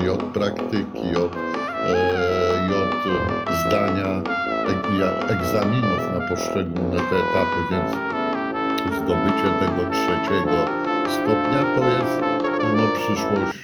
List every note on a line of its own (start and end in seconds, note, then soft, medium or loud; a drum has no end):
0.00 0.20 B1 loud
0.00 davul high medium
0.19 0.26 G#3 medium
0.19 0.28 B3 medium
0.19 davul high medium
0.37 0.68 E1 medium
0.37 davul low medium
0.48 davul high soft
0.57 0.64 G#3 medium
0.57 0.65 B3 medium
0.57 davul high medium
0.74 0.82 G#3 soft
0.74 0.84 B3 medium
0.74 davul high medium
0.94 1.16 A1 medium
0.94 davul low medium
1.13 1.21 A3 medium
1.13 1.23 C4 medium
1.13 davul high medium
1.24 davul high soft
1.32 1.54 E2 medium
1.32 1.57 C5 medium
1.32 davul high medium
1.44 davul high soft
1.53 1.61 A3 medium
1.53 1.70 D5 medium
1.53 davul high medium
1.57 1.64 C4 soft
1.63 davul high soft
1.68 1.74 F5 medium
1.68 davul low medium
1.73 2.05 A1 medium
1.73 1.95 E5 loud
1.83 davul high soft
1.90 1.98 A3 medium
1.90 2.13 G#5 medium
1.95 2.02 C4 medium
2.02 davul high soft
2.09 2.17 A3 soft
2.09 2.17 C4 soft
2.09 2.30 F5 medium
2.09 davul high medium
2.19 davul high soft
2.27 2.50 E1 medium
2.27 2.68 E5 medium
2.27 davul low medium
2.49 2.57 G#3 medium
2.49 2.58 B3 medium
2.49 davul high medium
2.68 2.91 B1 medium
2.68 3.10 D5 medium
2.68 davul high medium
2.88 2.96 G#3 medium
2.88 2.98 B3 medium
2.92 davul high medium
3.08 3.39 E1 medium
3.08 3.29 C5 loud
3.08 davul low medium
3.20 davul high soft
3.29 3.36 G#3 medium
3.29 3.37 B3 medium
3.29 3.46 D5 medium
3.29 davul high medium
3.46 3.53 G#3 medium
3.46 3.54 B3 medium
3.46 4.00 E5 medium
3.46 davul high medium
3.65 3.87 A1 loud
3.65 davul low medium
3.77 davul high soft
3.86 3.94 A3 medium
3.86 3.94 C4 medium
3.86 davul high medium
4.05 4.27 E2 medium
4.05 davul high medium
4.25 4.32 A3 medium
4.25 4.34 C4 medium
4.25 4.47 F5 loud
4.25 davul high medium
4.44 4.75 A1 medium
4.44 4.66 E5 loud
4.44 davul low medium
4.55 davul high soft
4.64 4.71 A3 medium
4.64 4.71 C4 medium
4.64 4.82 D5 medium
4.64 davul high medium
4.81 4.88 A3 medium
4.81 4.89 C4 medium
4.81 5.00 D5 medium
4.81 davul high medium
4.98 5.21 E1 medium
4.98 5.23 E5 medium
4.98 davul low medium
5.11 davul high soft
5.20 5.27 G#3 medium
5.20 5.29 B3 medium
5.20 5.42 F5 loud
5.20 davul high medium
5.39 5.62 B1 medium
5.39 5.61 E5 medium
5.39 davul high medium
5.61 5.69 G#3 medium
5.61 5.68 B3 medium
5.61 5.79 D5 medium
5.61 davul high medium
5.80 6.11 E1 medium
5.80 6.00 D5 loud
5.80 davul low medium
5.93 davul high soft
5.98 6.06 G#3 medium
5.98 6.07 B3 medium
5.98 6.17 E5 medium
6.16 6.24 G#3 medium
6.16 6.24 B3 medium
6.16 6.36 F5 medium
6.35 6.58 E1 loud
6.35 6.57 E5 medium
6.35 davul low medium
6.47 davul high soft
6.54 6.62 G#3 medium
6.54 6.65 B3 medium
6.66 davul high soft
6.76 6.98 B1 loud
6.76 davul high medium
6.88 davul high soft
6.94 7.02 G#3 medium
6.94 7.04 B3 medium
6.94 7.14 C5 loud
6.99 davul high medium
7.08 davul high soft
7.13 7.45 E1 medium
7.13 7.70 B4 loud
7.13 davul low medium
7.35 7.42 G#3 medium
7.35 7.43 B3 medium
7.35 davul high medium
7.51 7.58 G#3 medium
7.51 7.60 B3 medium
7.51 davul high medium
7.62 davul high soft
7.70 7.93 A1 medium
7.70 10.38 A3 medium
7.70 10.38 C#4 medium
7.70 7.91 E4 medium
7.70 7.91 A4 medium
7.70 davul low medium
7.83 davul high soft
7.93 8.14 G4 medium
7.93 8.14 A#4 medium
7.93 davul high medium
8.10 8.33 E2 medium
8.10 8.34 E4 medium
8.10 8.36 A4 medium
8.10 davul high medium
8.21 davul high soft
8.33 8.52 E4 medium
8.33 8.52 G4 medium
8.33 davul high medium
8.50 8.81 A1 medium
8.50 8.88 A4 loud
8.50 davul low medium
8.55 8.88 E4 medium
8.60 davul high soft
8.70 davul high medium
8.88 8.99 A#4 medium
8.88 davul high medium
8.96 9.04 G4 medium
8.96 9.11 A#4 medium
9.04 9.29 A1 medium
9.04 9.12 G4 medium
9.04 davul low medium
9.09 9.76 E4 medium
9.09 9.74 A4 loud
9.18 davul high soft
9.29 davul high medium
9.46 9.68 E2 medium
9.46 davul high medium
9.56 davul high soft
9.67 davul high medium
9.72 9.91 E4 medium
9.72 9.89 G4 medium
9.87 10.17 A1 medium
9.87 10.29 A4 loud
9.87 davul low medium
9.92 10.31 E4 medium
10.08 davul high medium
10.28 10.45 A4 medium
10.28 10.44 C#5 medium
10.28 davul high medium
10.42 10.64 D2 loud
10.42 13.14 F3 medium
10.42 12.96 D4 medium
10.42 davul low medium
10.46 10.69 F4 medium
10.46 10.69 A4 loud
10.55 davul high soft
10.67 10.84 G4 medium
10.67 10.84 A#4 medium
10.67 davul high medium
10.83 11.05 A1 medium
10.83 11.08 A4 loud
10.83 davul high medium
10.89 11.08 F4 medium
10.95 davul high soft
11.05 11.26 E4 medium
11.05 11.27 G4 medium
11.05 davul high medium
11.22 11.53 D2 medium
11.22 11.64 F4 medium
11.22 11.65 A4 loud
11.22 davul low medium
11.36 davul high soft
11.45 davul high medium
11.62 11.79 G4 medium
11.62 11.80 A#4 loud
11.62 davul high medium
11.77 11.99 D2 loud
11.77 12.03 F4 medium
11.77 12.04 A4 loud
11.77 davul low medium
11.91 davul high soft
12.01 12.19 E4 medium
12.01 12.19 G4 medium
12.01 davul high medium
12.11 davul high soft
12.16 12.39 A1 medium
12.16 12.39 F4 loud
12.16 davul high medium
12.21 12.40 A4 loud
12.30 davul high soft
12.40 12.46 A4 medium
12.40 12.47 C#5 loud
12.40 davul high medium
12.44 12.53 G4 medium
12.44 12.54 A#4 medium
12.50 12.59 A4 medium
12.50 12.59 C#5 medium
12.50 davul high soft
12.58 12.88 D2 medium
12.58 12.65 D5 loud
12.58 davul low medium
12.63 12.65 A4 medium
12.63 12.78 A4 medium
12.63 12.76 C#5 medium
12.69 davul high soft
12.74 12.97 A#4 medium
12.74 12.97 D5 loud
12.79 davul high medium
12.97 13.14 A#4 medium
12.97 13.15 D5 medium
12.97 davul high medium
13.05 davul high soft
13.12 13.35 A1 medium
13.12 13.51 E3 medium
13.12 13.51 C#4 medium
13.12 13.40 E4 medium
13.12 davul low medium
13.17 13.38 A4 medium
13.24 davul high soft
13.36 13.51 G4 medium
13.36 13.51 A#4 medium
13.36 davul high medium